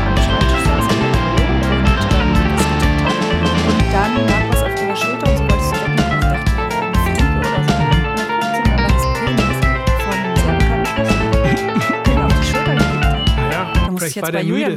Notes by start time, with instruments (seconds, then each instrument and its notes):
Already playing: fingered electric bass G1, overdriven electric guitar E3 A3 E4, clean electric guitar E3 G3 A3 E4
0.06 clean electric guitar C5
0.16 overdriven electric guitar C3 E3 A3 E4, clean electric guitar C3 A3 D5, kick, closed hi-hat
0.30 clean electric guitar C5
0.40 fingered electric bass C2, overdriven electric guitar C3 G3 A#3 E4, clean electric guitar C3 C5, kick, closed hi-hat
0.54 clean electric guitar E5
0.65 fingered electric bass E2, clean electric guitar A#3 A4, kick, closed hi-hat
0.78 fingered electric bass A2, clean electric guitar C5
0.89 fingered electric bass A2, overdriven electric guitar C3 G3 A#3 E4, clean electric guitar C4 D5, snare, closed hi-hat
1.01 fingered electric bass C3, clean electric guitar A4
1.13 fingered electric bass A#1, clean electric guitar E3 A#3 C5, overdriven electric guitar G3 A#3 E4, kick, closed hi-hat
1.37 clean electric guitar E4 D5, kick, closed hi-hat
1.51 fingered electric bass C2
1.61 clean electric guitar A#3 C5, closed hi-hat
1.72 clean electric guitar D5
1.85 overdriven electric guitar C3 G3 A#3 E4, clean electric guitar C3 C4 A4, kick, closed hi-hat
1.97 fingered electric bass G2, clean electric guitar C5
2.09 fingered electric bass D2, clean electric guitar D2 A4, overdriven electric guitar D3 F3 A3 D4, kick, closed hi-hat
2.20 clean electric guitar A#4
2.24 fingered electric bass D2
2.33 clean electric guitar A3 A4, kick, closed hi-hat
2.45 clean electric guitar G4
2.58 overdriven electric guitar D3 F3 A3 D4, clean electric guitar C4 A4, snare, closed hi-hat
2.82 clean electric guitar D3 A3 D5, overdriven electric guitar F3 A3 D4, kick, closed hi-hat
3.06 clean electric guitar E4 C5, snare
3.19 clean electric guitar A4, snare
3.30 fingered electric bass E2, clean electric guitar A3 D5
3.43 clean electric guitar C5, snare
3.54 clean electric guitar A2 C4 D5, overdriven electric guitar D3 F3 A3 D4, snare
3.67 clean electric guitar C5, snare
3.79 fingered electric bass A1, clean electric guitar A2 C#4 G4, kick, crash
4.03 clean electric guitar E4 A4, closed hi-hat
4.16 fingered electric bass A2, clean electric guitar C#5
4.27 fingered electric bass A1, clean electric guitar E3 E5, snare, closed hi-hat
4.40 fingered electric bass A2, clean electric guitar A4
4.52 clean electric guitar C#4 C#5, kick, closed hi-hat
4.66 clean electric guitar G4
4.76 clean electric guitar A2, closed hi-hat
4.90 clean electric guitar A4
5.01 clean electric guitar A#2 E5, snare, closed hi-hat
5.14 clean electric guitar A4
5.25 fingered electric bass C#2, clean electric guitar C#3 C#5, kick, snare, closed hi-hat
5.37 clean electric guitar A4
5.49 clean electric guitar D2 C4 C5, fingered electric bass D2, kick, closed hi-hat
5.72 clean electric guitar F4 A4, snare, closed hi-hat
5.85 fingered electric bass D3, clean electric guitar D5
5.97 fingered electric bass D2, clean electric guitar D3 F5, snare, closed hi-hat
6.11 fingered electric bass D3, clean electric guitar E5
6.22 clean electric guitar C4 F5, kick, closed hi-hat
6.34 clean electric guitar D5
6.46 clean electric guitar E4, kick, closed hi-hat
6.58 clean electric guitar A4
6.70 clean electric guitar A2 A#4, closed hi-hat
6.82 clean electric guitar A4
6.93 fingered electric bass F2, clean electric guitar A3 C5, kick, closed hi-hat
7.06 clean electric guitar G4
7.18 fingered electric bass D2, clean electric guitar D2 F4 A4, kick, closed hi-hat
7.42 clean electric guitar D4 A#4, snare, closed hi-hat
7.55 fingered electric bass D3, clean electric guitar D5
7.68 fingered electric bass D2, clean electric guitar D3 F5, snare, closed hi-hat
7.80 fingered electric bass D3, clean electric guitar A#4
7.91 clean electric guitar F4 D5, kick, closed hi-hat
8.04 clean electric guitar A4
8.17 clean electric guitar F4, snare, closed hi-hat
8.29 clean electric guitar A#4
8.41 clean electric guitar D2 F5, snare, closed hi-hat
8.54 clean electric guitar A#4
8.65 fingered electric bass B1, clean electric guitar G3 D5, kick, closed hi-hat
8.78 clean electric guitar A#3 A#4
8.89 fingered electric bass C2, clean electric guitar C3 A3 C5, kick, closed hi-hat
9.03 clean electric guitar C4
9.15 clean electric guitar D4 A#4, closed hi-hat
9.26 fingered electric bass C3, clean electric guitar E4 D5
9.37 fingered electric bass C2, clean electric guitar E3 E5, snare, closed hi-hat
9.50 fingered electric bass C3, clean electric guitar D5
9.62 clean electric guitar C4 E5, kick, snare, closed hi-hat
9.75 clean electric guitar C5
9.87 clean electric guitar D4, kick, closed hi-hat
9.99 clean electric guitar E4 A4
10.11 clean electric guitar C3 A#4, closed hi-hat
10.24 clean electric guitar A4
10.36 fingered electric bass E2, clean electric guitar A#3 C5, kick, snare, closed hi-hat
10.48 clean electric guitar G4
10.60 fingered electric bass A1, clean electric guitar A2 C#4 G4, kick, closed hi-hat
10.84 clean electric guitar E4 A4, closed hi-hat
10.96 fingered electric bass A2, clean electric guitar C#5
11.08 fingered electric bass A1, clean electric guitar E3 E5, snare, closed hi-hat
11.20 fingered electric bass A2, clean electric guitar A4
11.32 clean electric guitar C#4 C#5, kick, closed hi-hat
11.45 clean electric guitar G4
11.57 clean electric guitar A2, closed hi-hat
11.68 clean electric guitar A4
11.81 clean electric guitar A#2 E5, closed hi-hat
11.93 clean electric guitar A4
12.05 fingered electric bass C#2, clean electric guitar C#3 C#5, kick, closed hi-hat
12.17 clean electric guitar A4
12.30 clean electric guitar D2 A3 C5, fingered electric bass D2, kick, closed hi-hat
12.42 clean electric guitar C4
12.54 clean electric guitar F4 A4, closed hi-hat
12.65 fingered electric bass D3, clean electric guitar D5
12.77 fingered electric bass D2, clean electric guitar D3 F5, snare, closed hi-hat
12.90 fingered electric bass D3, clean electric guitar E5
13.02 clean electric guitar C4 F5, kick, closed hi-hat
13.14 clean electric guitar D5
13.27 clean electric guitar E4, kick, closed hi-hat
13.38 clean electric guitar A4
13.51 clean electric guitar A2 A#4, closed hi-hat
13.63 clean electric guitar A4
13.75 fingered electric bass F2, clean electric guitar A3 C5, kick, closed hi-hat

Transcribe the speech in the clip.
am Schreibtisch saß im Büro und ähm, was getippt hat. Und dann lag was auf ihrer Schulter und sie wollte es so wegmachen, weil sie dachte, eine Fliege oder so. Mhm. Und dann guckt sie und dann war das ein Penis von einem sehr bekannten Schauspieler, der den auf die Schulter gelegt hat. Ah ja, Da muss ich jetzt bei Julian müde.